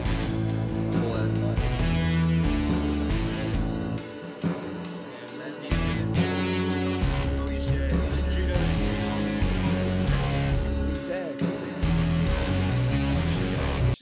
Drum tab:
CC |x---------------|----------------|----------------|----------------|
RD |--x-x-x-x-x-x-x-|x-x-x-x-x-x-x-x-|x-x-x-x-x-x-x-x-|x-x-x-x-x-x-----|
SD |---oo-------o---|---oo-----o-o---|----o-----o-o---|----o-----o-o---|
T1 |----------------|----------------|----------------|-------------o--|
T2 |----------------|----------------|----------------|--------------o-|
FT |----------------|----------------|----------------|---------------o|
BD |o------oo--o--o-|o---------o-----|o------oo--o--o-|o-----o-o-------|